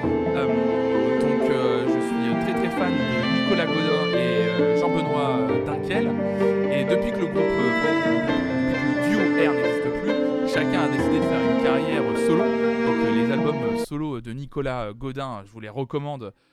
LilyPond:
<<
  \new Staff \with { instrumentName = "Violin" } { \time 3/4 \key d \minor \tempo 4 = 66 a'2 g'4 | c''8 d''8 d''8 c''8 a'4 | bes'8 bes'8 bes'8 bes'8 bes'8 bes'8 | c''8 c''8 c''8 c''8 c''8 c''8 |
bes'4 bes'2 | }
  \new Staff \with { instrumentName = "Synth pluck" } { \time 3/4 \key d \minor e'16 e''16 e''16 r16 e'16 bes'16 g'16 bes'16 e'16 r8 bes'16 | d'16 c''16 c''16 r16 d'16 a'16 f'16 a'16 d'16 r8 a'16 | g'16 g''16 g''16 r16 g'16 d''16 bes'16 d''16 g'16 r8 d''16 | d'16 c''16 c''16 r16 d'16 a'16 f'16 a'16 d'16 r8 a'16 |
e'16 e''16 e''16 r16 e'16 bes'16 g'16 bes'16 e'16 r8 bes'16 | }
  \new Staff \with { instrumentName = "Cello" } { \time 3/4 \key d \minor c'2 bes4 | a4 f4. r8 | g2 e'4 | d'2 c'8 d'8 |
c'4 bes2 | }
  \new Staff \with { instrumentName = "Felt piano" } { \time 3/4 \key d \minor e,16 e16 bes16 e'16 g'16 bes16 e''16 g'16 e'16 bes16 e16 bes16 | f,16 c16 c'16 d'16 a'16 c''16 d''16 a'16 d'16 c'16 c16 c'16 | g,16 d16 bes16 d'16 bes'16 d'16 d''16 bes'16 d'16 bes16 d16 bes16 | f,16 c16 c'16 d'16 a'16 c''16 d''16 a'16 d'16 c'16 c16 c'16 |
e,16 e16 bes16 e'16 g'16 bes'16 e''16 g'16 e'16 bes16 e16 bes16 | }
>>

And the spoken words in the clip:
Euh, donc je suis très très fan de Nicolas Godin et Jean-Benoît Dinkel. Et depuis que le groupe, enfin le groupe, depuis que le duo R n'existe plus, chacun a décidé de faire une carrière solo. Donc les albums solo de Nicolas Godin, je vous les recommande.